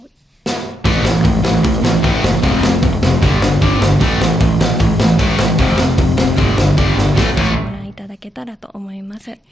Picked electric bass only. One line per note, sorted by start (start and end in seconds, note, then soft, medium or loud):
0.85 0.97 A1 medium
1.03 1.16 A1 medium
1.25 1.37 A1 medium
1.43 1.56 A1 medium
1.64 1.76 A1 medium
1.83 1.95 A1 medium
2.04 2.16 A1 medium
2.23 2.35 F#1 medium
2.43 2.68 F1 loud
2.82 2.95 F1 medium
3.03 3.15 F1 medium
3.22 3.35 G1 loud
3.40 3.53 G1 medium
3.62 3.74 G1 medium
3.81 3.93 G1 medium
4.01 4.13 A1 loud
4.20 4.33 A1 medium
4.40 4.53 A1 medium
4.60 4.72 A1 medium
4.80 4.92 A1 medium
5.00 5.12 A1 medium
5.19 5.32 A1 medium
5.38 5.51 A1 medium
5.59 5.84 F1 loud
5.98 6.11 F1 medium
6.17 6.30 F1 medium
6.38 6.50 G1 medium
6.57 6.70 G1 medium
6.78 6.90 G1 medium
6.97 7.10 G1 medium
7.17 7.28 A1 medium
7.37 7.55 A1 medium